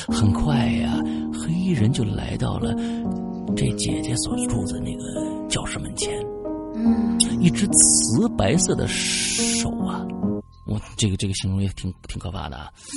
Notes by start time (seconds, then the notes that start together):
0.08 D#2
0.51 A#2
0.93 D#3
1.77 F#3
2.61 A#3
3.05 F#3
3.48 G#2
3.89 D#3
4.31 B3
5.16 D#4
6.02 G#4
6.45 D#4
6.85 D#2
7.28 A#2
7.70 D#3
8.54 F#3
9.38 A#3
9.80 F#3
10.23 G#2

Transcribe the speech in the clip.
很快呀，黑衣人就来到了。这姐姐所住的那个教室门前，嗯，一只瓷白色的手啊，我这个这个形容也挺挺可怕的啊，